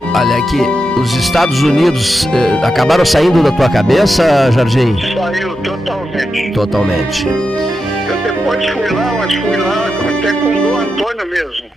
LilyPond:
<<
  \new Staff \with { instrumentName = "Violin" } { \time 4/4 \key c \minor \tempo 4 = 109 b''4 b''4 d'''4. r8 | g''4 ees''4 aes''4 b'4 | b'4 c''2 r4 | ees''8. d''16 c''8 ees''16 f''16 g''8 f''8 ees''4 |
d''4 f''8 ees''8 d''4. c''16 d''16 | }
  \new Staff \with { instrumentName = "Violin" } { \time 4/4 \key c \minor g'2 f'8 g'8 b'4 | c''8 bes'4. aes'8 f'4. | ees'2.~ ees'8 r8 | g'4 ees''4 d''4 c''8 bes'8 |
b'4 d''2 d''4 | }
  \new Staff \with { instrumentName = "Grand piano" } { \time 4/4 \key c \minor f,4 <b g' d''>4 f4 <b g' d''>4 | ees,4 <g' ees''>4 <f, c' f' d''>4 <g, g f' d''>4 | c,4 <g ees' ees''>4 g,4 <g ees' ees''>4 | c,4 <g g' c''>4 g,4 <g g' c''>4 |
b,,4 <g f' d''>4 b,4 <g f' d''>4 | }
  \new Staff \with { instrumentName = "Cello" } { \time 4/4 \key c \minor g1 | g4 g4 f4 f4 | ees4 g4 ees4 bes8 aes8 | ees'8. d'16 c'8 ees'16 f'16 g'8 f'8 ees'4 |
d'4 f'8 ees'8 d'4. c'16 d'16 | }
>>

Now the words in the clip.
Olha aqui, os Estados Unidos eh, acabaram saindo da tua cabeça, Jardim? Saiu totalmente. Totalmente. Eu depois fui lá, mas fui lá até com o Dom Antônio mesmo.